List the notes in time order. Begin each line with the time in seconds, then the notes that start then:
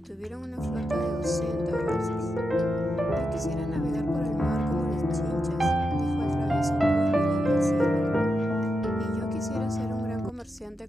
0.57 D2
0.91 F3 D5
1.24 E3 C5
1.56 F3
1.73 A#4
1.88 A2 A4
2.20 F3
2.36 A#4
2.50 E3 C5
2.83 F3
2.98 D5
3.08 C#2 E5
3.44 E3
3.75 D3
4.07 E3
4.39 D2
4.71 F3
5.03 E3
5.31 F3
5.60 F2 G5
5.92 D3
6.22 C3
6.50 D3 F5
6.81 G2 E5
7.13 E3 D5
7.45 D3 C5
7.80 E3 A#4
8.13 A2 A#4
8.50 A3
8.84 G3 A4
9.22 A3
9.55 A2
9.90 A3
10.24 G3